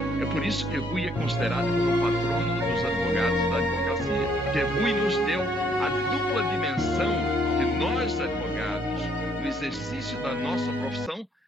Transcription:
Already playing: G#1 G#2 B3 C#4 B4 C#5
0.00 D#4 B4 G#5
0.21 F4 G#4 D#5 B5
0.46 D#4 B4 G#5
0.68 G#4 B4 D#5 B5
0.90 D#4 B4 G#5
0.94 B4
1.14 A#1 A#2 F4 C#5 F5
1.18 C#5
1.37 C#4 F5
1.61 C#5 A#5
1.87 C#4 C#6
2.11 A#3 A#5
2.36 C#4 F5
2.61 F1 A#4 C#5 A#5
2.84 C#4 F5
3.08 D#4 A#5
3.30 C#4 C#6
3.54 C#5 A#5
3.76 C#4 F5
3.99 C#2 G#4 C#5 F#5 G#5
4.23 C#4 F#5
4.46 C#5 G#5
4.70 C#4 C#6
4.92 F#3 G#5
5.15 C#4 F#5
5.37 G#1 F#4 C#5 F#5
5.59 C#4 F#5
5.83 D#4 G#5
6.06 C#4 C#6
6.28 C#5 G#5
6.51 C#4 F#5
6.75 D#2 D#3 D#4 F4 A#4 C#5 F5
7.00 C#4 D#5
7.23 A#4 F#5
7.47 C#4 A#5
7.70 F#3 F#5
7.95 C#4 D#5
8.20 A#1 D#4 A#4 C#5 D#5
8.46 C#4 D#5
8.70 D#4 F#5
8.95 C#4 A#5
9.21 A#4 F#5
9.47 C#4 D#5
9.71 G#1 G#2 B3 G#4 B4 D#5
9.99 B3 D#5
10.25 B4 G#5
10.53 B3 B5
10.81 G#3 G#5

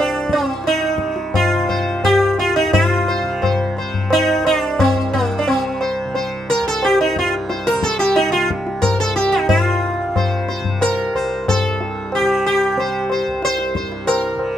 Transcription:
Already playing: C2 G2 C3
0.00 D4
0.29 C4, tabla ke
0.38 G2
0.64 D#4, tabla te
0.81 tabla te
0.95 C3, tabla ke
1.16 tabla te
1.34 F4, tabla na, tabla ge
1.54 C3
1.69 C5, tabla ge
2.04 G4, tabla na, tabla ge
2.11 C2
2.39 F4, tabla te
2.56 D#4
2.66 G2
2.73 F4, tabla tin, tabla ge
3.08 C5
3.22 C3
3.42 C5, tabla na, tabla ge
3.77 C3 C5, tabla te
3.94 tabla ge
4.10 D#4, tabla na
4.38 C2
4.45 D4, tabla na
4.79 C4, tabla na, tabla ge
4.95 G2
5.13 A#3, tabla ge
5.39 D4
5.48 C3 C4, tabla na
5.81 C5, tabla na
6.05 C3
6.15 C5, tabla tin
6.50 A#4
6.61 C2
6.68 A4
6.82 G4, tabla na
7.01 D#4
7.16 G2 F4, tabla ke
7.49 C5, tabla te
7.67 A#4, tabla te
7.74 C3
7.83 A4, tabla ke
7.99 G4, tabla te
8.16 D#4, tabla te
8.29 C3 F4
8.34 tabla te
8.51 tabla ke
8.67 tabla te
8.82 A#4, tabla na, tabla ge
8.86 C2
9.00 A4
9.16 G4, tabla te
9.32 D#4
9.49 G2 F4, tabla tin, tabla ge
10.07 C3
10.16 C5, tabla na, tabla ge
10.48 C5, tabla te
10.60 C3
10.64 tabla ge
10.81 A#4, tabla na
11.14 C2 C5, tabla na
11.48 A4, tabla na, tabla ge
11.67 G2
11.81 tabla te
12.12 G4, tabla na
12.21 C3
12.46 G4
12.75 C3, tabla tin
12.80 C5
13.10 C5, tabla na
13.27 C2
13.42 C5, tabla te
13.58 tabla te
13.75 C5, tabla ke
13.81 G2
13.92 tabla te
14.07 A#4, tabla na
14.35 C3
14.39 tabla na

